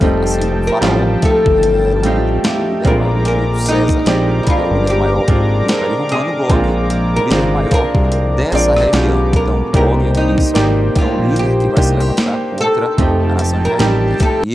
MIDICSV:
0, 0, Header, 1, 8, 480
1, 0, Start_track
1, 0, Tempo, 810811
1, 7, Time_signature, 4, 2, 24, 8
1, 8547, End_track
2, 0, Start_track
2, 0, Title_t, "Analog synth pad"
2, 0, Program_c, 0, 89
2, 4, Note_on_c, 0, 79, 75
2, 4, Note_on_c, 0, 81, 78
2, 1668, Note_off_c, 0, 81, 0
2, 1669, Note_off_c, 0, 79, 0
2, 1686, Note_on_c, 0, 70, 80
2, 1686, Note_on_c, 0, 82, 66
2, 1686, Note_on_c, 0, 86, 84
2, 5263, Note_off_c, 0, 70, 0
2, 5263, Note_off_c, 0, 86, 0
2, 5286, Note_on_c, 0, 86, 82
2, 5287, Note_on_c, 0, 59, 72
2, 5743, Note_off_c, 0, 82, 0
2, 5762, Note_off_c, 0, 59, 0
2, 5762, Note_off_c, 0, 86, 0
2, 5765, Note_on_c, 0, 72, 80
2, 5767, Note_on_c, 0, 79, 72
2, 7667, Note_off_c, 0, 72, 0
2, 7668, Note_off_c, 0, 79, 0
2, 7687, Note_on_c, 0, 81, 80
2, 7688, Note_on_c, 0, 79, 70
2, 8547, Note_off_c, 0, 79, 0
2, 8547, Note_off_c, 0, 81, 0
2, 8547, End_track
3, 0, Start_track
3, 0, Title_t, "Synth bell"
3, 0, Program_c, 1, 98
3, 0, Note_on_c, 1, 75, 78
3, 225, Note_off_c, 1, 75, 0
3, 1447, Note_on_c, 1, 77, 66
3, 1903, Note_off_c, 1, 77, 0
3, 2887, Note_on_c, 1, 72, 77
3, 3056, Note_on_c, 1, 77, 54
3, 3392, Note_off_c, 1, 72, 0
3, 3533, Note_off_c, 1, 77, 0
3, 4566, Note_on_c, 1, 77, 58
3, 5045, Note_on_c, 1, 82, 66
3, 5072, Note_off_c, 1, 77, 0
3, 5502, Note_off_c, 1, 82, 0
3, 7688, Note_on_c, 1, 81, 64
3, 8193, Note_off_c, 1, 81, 0
3, 8547, End_track
4, 0, Start_track
4, 0, Title_t, "Oud"
4, 0, Program_c, 2, 24
4, 0, Note_on_c, 2, 69, 93
4, 368, Note_off_c, 2, 69, 0
4, 398, Note_on_c, 2, 70, 100
4, 738, Note_off_c, 2, 70, 0
4, 740, Note_on_c, 2, 69, 100
4, 1217, Note_off_c, 2, 69, 0
4, 1219, Note_on_c, 2, 65, 93
4, 1456, Note_off_c, 2, 65, 0
4, 1458, Note_on_c, 2, 67, 88
4, 1676, Note_off_c, 2, 67, 0
4, 1701, Note_on_c, 2, 70, 96
4, 1933, Note_off_c, 2, 70, 0
4, 1940, Note_on_c, 2, 70, 96
4, 2181, Note_off_c, 2, 70, 0
4, 2182, Note_on_c, 2, 63, 98
4, 2596, Note_off_c, 2, 63, 0
4, 2624, Note_on_c, 2, 64, 63
4, 2653, Note_off_c, 2, 64, 0
4, 2662, Note_on_c, 2, 65, 90
4, 2899, Note_off_c, 2, 65, 0
4, 2901, Note_on_c, 2, 67, 102
4, 3618, Note_off_c, 2, 67, 0
4, 3621, Note_on_c, 2, 68, 103
4, 4239, Note_off_c, 2, 68, 0
4, 4241, Note_on_c, 2, 70, 105
4, 4574, Note_off_c, 2, 70, 0
4, 4581, Note_on_c, 2, 70, 107
4, 5059, Note_off_c, 2, 70, 0
4, 5061, Note_on_c, 2, 74, 102
4, 5301, Note_off_c, 2, 74, 0
4, 5301, Note_on_c, 2, 67, 101
4, 5518, Note_off_c, 2, 67, 0
4, 5542, Note_on_c, 2, 70, 99
4, 5774, Note_off_c, 2, 70, 0
4, 5781, Note_on_c, 2, 70, 97
4, 6021, Note_off_c, 2, 70, 0
4, 6022, Note_on_c, 2, 63, 97
4, 6471, Note_off_c, 2, 63, 0
4, 6503, Note_on_c, 2, 65, 87
4, 6742, Note_off_c, 2, 65, 0
4, 6745, Note_on_c, 2, 67, 104
4, 7461, Note_off_c, 2, 67, 0
4, 7463, Note_on_c, 2, 69, 102
4, 8078, Note_off_c, 2, 69, 0
4, 8080, Note_on_c, 2, 70, 101
4, 8420, Note_off_c, 2, 70, 0
4, 8422, Note_on_c, 2, 69, 96
4, 8547, Note_off_c, 2, 69, 0
4, 8547, End_track
5, 0, Start_track
5, 0, Title_t, "Grand piano"
5, 0, Program_c, 3, 0
5, 0, Control_c, 3, 64, 127
5, 0, Note_on_c, 3, 55, 74
5, 4, Note_on_c, 3, 57, 64
5, 9, Note_on_c, 3, 60, 70
5, 13, Control_c, 3, 64, 0
5, 14, Note_on_c, 3, 63, 82
5, 123, Control_c, 3, 64, 127
5, 317, Note_off_c, 3, 55, 0
5, 319, Note_off_c, 3, 57, 0
5, 322, Note_off_c, 3, 60, 0
5, 324, Note_off_c, 3, 63, 0
5, 478, Note_on_c, 3, 55, 80
5, 483, Note_on_c, 3, 53, 68
5, 488, Note_on_c, 3, 60, 69
5, 493, Note_on_c, 3, 65, 88
5, 942, Note_off_c, 3, 55, 0
5, 944, Note_off_c, 3, 53, 0
5, 947, Note_off_c, 3, 60, 0
5, 949, Note_off_c, 3, 65, 0
5, 1200, Note_on_c, 3, 55, 66
5, 1205, Note_on_c, 3, 57, 67
5, 1210, Note_on_c, 3, 60, 64
5, 1215, Note_on_c, 3, 63, 82
5, 1662, Note_off_c, 3, 55, 0
5, 1665, Note_off_c, 3, 57, 0
5, 1668, Note_off_c, 3, 60, 0
5, 1670, Note_off_c, 3, 63, 0
5, 1680, Note_on_c, 3, 56, 81
5, 1685, Note_on_c, 3, 60, 71
5, 1690, Note_on_c, 3, 62, 72
5, 1694, Control_c, 3, 64, 0
5, 1695, Note_on_c, 3, 65, 87
5, 1787, Control_c, 3, 64, 127
5, 2275, Note_off_c, 3, 56, 0
5, 2277, Note_off_c, 3, 60, 0
5, 2280, Note_off_c, 3, 62, 0
5, 2283, Note_off_c, 3, 65, 0
5, 2401, Note_on_c, 3, 56, 80
5, 2406, Note_on_c, 3, 60, 70
5, 2411, Note_on_c, 3, 74, 72
5, 2416, Note_on_c, 3, 67, 86
5, 2863, Note_off_c, 3, 56, 0
5, 2866, Note_off_c, 3, 60, 0
5, 2868, Note_off_c, 3, 74, 0
5, 2871, Note_off_c, 3, 67, 0
5, 3121, Note_on_c, 3, 56, 73
5, 3126, Note_on_c, 3, 60, 65
5, 3130, Note_on_c, 3, 62, 66
5, 3135, Note_on_c, 3, 65, 77
5, 3583, Note_off_c, 3, 56, 0
5, 3586, Note_off_c, 3, 60, 0
5, 3588, Note_off_c, 3, 62, 0
5, 3590, Note_off_c, 3, 65, 0
5, 3841, Note_on_c, 3, 56, 74
5, 3846, Note_on_c, 3, 60, 66
5, 3851, Note_on_c, 3, 62, 64
5, 3855, Note_on_c, 3, 65, 85
5, 4158, Note_off_c, 3, 56, 0
5, 4160, Note_off_c, 3, 60, 0
5, 4163, Note_off_c, 3, 62, 0
5, 4165, Note_off_c, 3, 65, 0
5, 4319, Note_on_c, 3, 56, 78
5, 4326, Note_on_c, 3, 60, 71
5, 4331, Note_on_c, 3, 62, 70
5, 4335, Note_on_c, 3, 65, 84
5, 4782, Note_off_c, 3, 56, 0
5, 4785, Note_off_c, 3, 60, 0
5, 4788, Note_off_c, 3, 62, 0
5, 4790, Note_off_c, 3, 65, 0
5, 5038, Note_on_c, 3, 56, 71
5, 5044, Note_on_c, 3, 60, 66
5, 5049, Note_on_c, 3, 62, 62
5, 5054, Note_on_c, 3, 65, 76
5, 5268, Note_off_c, 3, 56, 0
5, 5277, Note_on_c, 3, 56, 74
5, 5279, Note_off_c, 3, 62, 0
5, 5283, Note_on_c, 3, 61, 71
5, 5284, Note_off_c, 3, 65, 0
5, 5286, Note_off_c, 3, 60, 0
5, 5287, Note_on_c, 3, 62, 72
5, 5293, Note_on_c, 3, 65, 85
5, 5295, Control_c, 3, 64, 0
5, 5391, Control_c, 3, 64, 127
5, 5681, Note_off_c, 3, 56, 0
5, 5684, Note_off_c, 3, 61, 0
5, 5687, Note_off_c, 3, 62, 0
5, 5689, Note_off_c, 3, 65, 0
5, 5760, Note_on_c, 3, 58, 73
5, 5765, Note_on_c, 3, 62, 64
5, 5771, Note_on_c, 3, 63, 66
5, 5775, Note_on_c, 3, 67, 79
5, 5776, Control_c, 3, 64, 0
5, 5872, Control_c, 3, 64, 127
5, 6077, Note_off_c, 3, 58, 0
5, 6080, Note_off_c, 3, 62, 0
5, 6083, Note_off_c, 3, 63, 0
5, 6085, Note_off_c, 3, 67, 0
5, 6239, Note_on_c, 3, 58, 73
5, 6245, Note_on_c, 3, 74, 68
5, 6249, Note_on_c, 3, 63, 72
5, 6254, Note_on_c, 3, 67, 80
5, 6702, Note_off_c, 3, 58, 0
5, 6705, Note_off_c, 3, 74, 0
5, 6707, Note_off_c, 3, 63, 0
5, 6710, Note_off_c, 3, 67, 0
5, 6961, Note_on_c, 3, 58, 70
5, 6966, Note_on_c, 3, 62, 67
5, 6971, Note_on_c, 3, 63, 63
5, 6975, Note_on_c, 3, 67, 77
5, 7423, Note_off_c, 3, 58, 0
5, 7426, Note_off_c, 3, 62, 0
5, 7428, Note_off_c, 3, 63, 0
5, 7430, Note_off_c, 3, 67, 0
5, 7682, Note_on_c, 3, 57, 70
5, 7687, Note_on_c, 3, 60, 63
5, 7692, Note_on_c, 3, 63, 70
5, 7694, Control_c, 3, 64, 0
5, 7697, Note_on_c, 3, 67, 80
5, 7793, Control_c, 3, 64, 127
5, 7998, Note_off_c, 3, 57, 0
5, 8000, Note_off_c, 3, 60, 0
5, 8003, Note_off_c, 3, 63, 0
5, 8006, Note_off_c, 3, 67, 0
5, 8162, Note_on_c, 3, 55, 81
5, 8166, Note_on_c, 3, 60, 68
5, 8171, Note_on_c, 3, 63, 70
5, 8176, Note_on_c, 3, 67, 87
5, 8547, Note_off_c, 3, 55, 0
5, 8547, Note_off_c, 3, 60, 0
5, 8547, Note_off_c, 3, 63, 0
5, 8547, Note_off_c, 3, 67, 0
5, 8547, End_track
6, 0, Start_track
6, 0, Title_t, "Steel-string acoustic guitar"
6, 0, Program_c, 4, 25
6, 0, Note_on_c, 4, 58, 66
6, 0, Note_on_c, 4, 63, 67
6, 0, Note_on_c, 4, 67, 70
6, 6, Note_on_c, 4, 53, 85
6, 62, Note_off_c, 4, 58, 0
6, 244, Note_off_c, 4, 63, 0
6, 247, Note_on_c, 4, 63, 62
6, 721, Note_off_c, 4, 63, 0
6, 725, Note_on_c, 4, 57, 64
6, 728, Note_on_c, 4, 63, 63
6, 730, Note_off_c, 4, 67, 0
6, 733, Note_on_c, 4, 67, 67
6, 1199, Note_off_c, 4, 67, 0
6, 1206, Note_on_c, 4, 67, 62
6, 1440, Note_off_c, 4, 57, 0
6, 1443, Note_off_c, 4, 63, 0
6, 1446, Note_off_c, 4, 67, 0
6, 1447, Note_on_c, 4, 57, 64
6, 1450, Note_on_c, 4, 63, 62
6, 1454, Note_on_c, 4, 67, 69
6, 1686, Note_on_c, 4, 46, 82
6, 1743, Note_off_c, 4, 57, 0
6, 1744, Note_off_c, 4, 63, 0
6, 1746, Note_off_c, 4, 67, 0
6, 1918, Note_off_c, 4, 46, 0
6, 1926, Note_on_c, 4, 46, 91
6, 2078, Note_off_c, 4, 53, 0
6, 2165, Note_on_c, 4, 56, 63
6, 2406, Note_on_c, 4, 53, 67
6, 2644, Note_off_c, 4, 53, 0
6, 2646, Note_on_c, 4, 53, 62
6, 2647, Note_off_c, 4, 56, 0
6, 2649, Note_on_c, 4, 56, 64
6, 2653, Note_on_c, 4, 62, 70
6, 3124, Note_off_c, 4, 62, 0
6, 3127, Note_on_c, 4, 62, 67
6, 3363, Note_off_c, 4, 53, 0
6, 3365, Note_on_c, 4, 53, 66
6, 3367, Note_off_c, 4, 56, 0
6, 3370, Note_off_c, 4, 62, 0
6, 3370, Note_on_c, 4, 56, 66
6, 3372, Note_on_c, 4, 62, 70
6, 3839, Note_off_c, 4, 46, 0
6, 3846, Note_on_c, 4, 46, 80
6, 4083, Note_off_c, 4, 56, 0
6, 4086, Note_on_c, 4, 56, 66
6, 4323, Note_off_c, 4, 53, 0
6, 4325, Note_on_c, 4, 53, 65
6, 4563, Note_off_c, 4, 53, 0
6, 4565, Note_on_c, 4, 53, 60
6, 4566, Note_off_c, 4, 56, 0
6, 4568, Note_on_c, 4, 56, 64
6, 4570, Note_off_c, 4, 62, 0
6, 4572, Note_on_c, 4, 62, 70
6, 5038, Note_off_c, 4, 62, 0
6, 5045, Note_on_c, 4, 62, 70
6, 5284, Note_off_c, 4, 46, 0
6, 5286, Note_on_c, 4, 47, 80
6, 5342, Note_off_c, 4, 53, 0
6, 5342, Note_off_c, 4, 62, 0
6, 5343, Note_off_c, 4, 56, 0
6, 5763, Note_off_c, 4, 47, 0
6, 5765, Note_on_c, 4, 48, 90
6, 6007, Note_on_c, 4, 63, 62
6, 6245, Note_on_c, 4, 58, 68
6, 6479, Note_off_c, 4, 58, 0
6, 6486, Note_off_c, 4, 63, 0
6, 6486, Note_on_c, 4, 58, 63
6, 6489, Note_on_c, 4, 63, 63
6, 6493, Note_on_c, 4, 67, 71
6, 6965, Note_off_c, 4, 67, 0
6, 6967, Note_on_c, 4, 65, 62
6, 7105, Note_off_c, 4, 65, 0
6, 7105, Note_on_c, 4, 67, 61
6, 7199, Note_off_c, 4, 58, 0
6, 7207, Note_off_c, 4, 67, 0
6, 7207, Note_on_c, 4, 58, 63
6, 7208, Note_off_c, 4, 63, 0
6, 7210, Note_on_c, 4, 63, 65
6, 7214, Note_on_c, 4, 67, 67
6, 7686, Note_off_c, 4, 48, 0
6, 7686, Note_on_c, 4, 53, 88
6, 7742, Note_off_c, 4, 58, 0
6, 7923, Note_off_c, 4, 63, 0
6, 7925, Note_on_c, 4, 63, 62
6, 8401, Note_off_c, 4, 63, 0
6, 8405, Note_on_c, 4, 57, 63
6, 8408, Note_on_c, 4, 63, 62
6, 8410, Note_off_c, 4, 67, 0
6, 8412, Note_on_c, 4, 67, 70
6, 8547, Note_off_c, 4, 53, 0
6, 8547, Note_off_c, 4, 57, 0
6, 8547, Note_off_c, 4, 63, 0
6, 8547, Note_off_c, 4, 67, 0
6, 8547, End_track
7, 0, Start_track
7, 0, Title_t, "Analog synth bass"
7, 0, Program_c, 5, 38
7, 6, Note_on_c, 5, 29, 100
7, 421, Note_off_c, 5, 29, 0
7, 487, Note_on_c, 5, 33, 91
7, 694, Note_off_c, 5, 33, 0
7, 864, Note_on_c, 5, 31, 94
7, 1207, Note_on_c, 5, 33, 96
7, 1216, Note_off_c, 5, 31, 0
7, 1414, Note_off_c, 5, 33, 0
7, 1685, Note_on_c, 5, 34, 99
7, 2308, Note_off_c, 5, 34, 0
7, 2407, Note_on_c, 5, 34, 96
7, 2614, Note_off_c, 5, 34, 0
7, 2787, Note_on_c, 5, 31, 88
7, 3081, Note_off_c, 5, 31, 0
7, 3127, Note_on_c, 5, 32, 93
7, 3334, Note_off_c, 5, 32, 0
7, 3846, Note_on_c, 5, 34, 108
7, 4261, Note_off_c, 5, 34, 0
7, 4327, Note_on_c, 5, 32, 96
7, 4534, Note_off_c, 5, 32, 0
7, 4704, Note_on_c, 5, 36, 95
7, 4999, Note_off_c, 5, 36, 0
7, 5046, Note_on_c, 5, 34, 96
7, 5254, Note_off_c, 5, 34, 0
7, 5288, Note_on_c, 5, 35, 108
7, 5702, Note_off_c, 5, 35, 0
7, 5766, Note_on_c, 5, 36, 121
7, 6181, Note_off_c, 5, 36, 0
7, 6248, Note_on_c, 5, 32, 94
7, 6455, Note_off_c, 5, 32, 0
7, 6626, Note_on_c, 5, 34, 84
7, 6920, Note_off_c, 5, 34, 0
7, 6967, Note_on_c, 5, 36, 93
7, 7175, Note_off_c, 5, 36, 0
7, 7686, Note_on_c, 5, 29, 110
7, 8101, Note_off_c, 5, 29, 0
7, 8168, Note_on_c, 5, 33, 96
7, 8375, Note_off_c, 5, 33, 0
7, 8547, End_track
8, 0, Start_track
8, 0, Title_t, "Drums"
8, 6, Note_on_c, 9, 36, 113
8, 6, Note_on_c, 9, 42, 64
8, 65, Note_off_c, 9, 36, 0
8, 65, Note_off_c, 9, 42, 0
8, 246, Note_on_c, 9, 42, 67
8, 305, Note_off_c, 9, 42, 0
8, 485, Note_on_c, 9, 42, 74
8, 490, Note_on_c, 9, 38, 114
8, 544, Note_off_c, 9, 42, 0
8, 550, Note_off_c, 9, 38, 0
8, 724, Note_on_c, 9, 42, 66
8, 728, Note_on_c, 9, 36, 100
8, 783, Note_off_c, 9, 42, 0
8, 787, Note_off_c, 9, 36, 0
8, 864, Note_on_c, 9, 36, 95
8, 923, Note_off_c, 9, 36, 0
8, 965, Note_on_c, 9, 42, 74
8, 1024, Note_off_c, 9, 42, 0
8, 1205, Note_on_c, 9, 42, 69
8, 1264, Note_off_c, 9, 42, 0
8, 1444, Note_on_c, 9, 42, 63
8, 1448, Note_on_c, 9, 38, 119
8, 1504, Note_off_c, 9, 42, 0
8, 1508, Note_off_c, 9, 38, 0
8, 1685, Note_on_c, 9, 42, 54
8, 1686, Note_on_c, 9, 36, 107
8, 1744, Note_off_c, 9, 42, 0
8, 1745, Note_off_c, 9, 36, 0
8, 1925, Note_on_c, 9, 42, 69
8, 1984, Note_off_c, 9, 42, 0
8, 2166, Note_on_c, 9, 42, 70
8, 2225, Note_off_c, 9, 42, 0
8, 2303, Note_on_c, 9, 36, 85
8, 2362, Note_off_c, 9, 36, 0
8, 2405, Note_on_c, 9, 42, 70
8, 2410, Note_on_c, 9, 38, 118
8, 2464, Note_off_c, 9, 42, 0
8, 2469, Note_off_c, 9, 38, 0
8, 2644, Note_on_c, 9, 42, 69
8, 2648, Note_on_c, 9, 36, 97
8, 2704, Note_off_c, 9, 42, 0
8, 2707, Note_off_c, 9, 36, 0
8, 2885, Note_on_c, 9, 42, 70
8, 2944, Note_off_c, 9, 42, 0
8, 3124, Note_on_c, 9, 42, 66
8, 3127, Note_on_c, 9, 36, 98
8, 3184, Note_off_c, 9, 42, 0
8, 3186, Note_off_c, 9, 36, 0
8, 3365, Note_on_c, 9, 42, 62
8, 3369, Note_on_c, 9, 38, 119
8, 3424, Note_off_c, 9, 42, 0
8, 3428, Note_off_c, 9, 38, 0
8, 3607, Note_on_c, 9, 42, 56
8, 3666, Note_off_c, 9, 42, 0
8, 3846, Note_on_c, 9, 36, 112
8, 3846, Note_on_c, 9, 42, 65
8, 3905, Note_off_c, 9, 36, 0
8, 3905, Note_off_c, 9, 42, 0
8, 4085, Note_on_c, 9, 42, 70
8, 4145, Note_off_c, 9, 42, 0
8, 4325, Note_on_c, 9, 42, 73
8, 4330, Note_on_c, 9, 38, 113
8, 4384, Note_off_c, 9, 42, 0
8, 4390, Note_off_c, 9, 38, 0
8, 4565, Note_on_c, 9, 42, 65
8, 4568, Note_on_c, 9, 36, 99
8, 4624, Note_off_c, 9, 42, 0
8, 4627, Note_off_c, 9, 36, 0
8, 4705, Note_on_c, 9, 36, 94
8, 4764, Note_off_c, 9, 36, 0
8, 4805, Note_on_c, 9, 42, 66
8, 4865, Note_off_c, 9, 42, 0
8, 5045, Note_on_c, 9, 42, 70
8, 5104, Note_off_c, 9, 42, 0
8, 5189, Note_on_c, 9, 37, 93
8, 5248, Note_off_c, 9, 37, 0
8, 5286, Note_on_c, 9, 42, 64
8, 5290, Note_on_c, 9, 38, 116
8, 5345, Note_off_c, 9, 42, 0
8, 5349, Note_off_c, 9, 38, 0
8, 5525, Note_on_c, 9, 36, 98
8, 5527, Note_on_c, 9, 42, 55
8, 5584, Note_off_c, 9, 36, 0
8, 5586, Note_off_c, 9, 42, 0
8, 5766, Note_on_c, 9, 36, 116
8, 5766, Note_on_c, 9, 42, 68
8, 5825, Note_off_c, 9, 36, 0
8, 5825, Note_off_c, 9, 42, 0
8, 6007, Note_on_c, 9, 42, 70
8, 6066, Note_off_c, 9, 42, 0
8, 6144, Note_on_c, 9, 36, 84
8, 6203, Note_off_c, 9, 36, 0
8, 6246, Note_on_c, 9, 42, 74
8, 6252, Note_on_c, 9, 38, 120
8, 6305, Note_off_c, 9, 42, 0
8, 6311, Note_off_c, 9, 38, 0
8, 6485, Note_on_c, 9, 42, 67
8, 6488, Note_on_c, 9, 36, 100
8, 6545, Note_off_c, 9, 42, 0
8, 6548, Note_off_c, 9, 36, 0
8, 6726, Note_on_c, 9, 42, 67
8, 6785, Note_off_c, 9, 42, 0
8, 6966, Note_on_c, 9, 42, 72
8, 6967, Note_on_c, 9, 36, 98
8, 7025, Note_off_c, 9, 42, 0
8, 7027, Note_off_c, 9, 36, 0
8, 7206, Note_on_c, 9, 42, 64
8, 7210, Note_on_c, 9, 38, 114
8, 7265, Note_off_c, 9, 42, 0
8, 7269, Note_off_c, 9, 38, 0
8, 7447, Note_on_c, 9, 42, 53
8, 7506, Note_off_c, 9, 42, 0
8, 7686, Note_on_c, 9, 36, 109
8, 7686, Note_on_c, 9, 42, 67
8, 7745, Note_off_c, 9, 36, 0
8, 7745, Note_off_c, 9, 42, 0
8, 7927, Note_on_c, 9, 42, 72
8, 7986, Note_off_c, 9, 42, 0
8, 8166, Note_on_c, 9, 42, 74
8, 8171, Note_on_c, 9, 38, 117
8, 8225, Note_off_c, 9, 42, 0
8, 8230, Note_off_c, 9, 38, 0
8, 8406, Note_on_c, 9, 42, 66
8, 8409, Note_on_c, 9, 36, 96
8, 8465, Note_off_c, 9, 42, 0
8, 8468, Note_off_c, 9, 36, 0
8, 8547, End_track
0, 0, End_of_file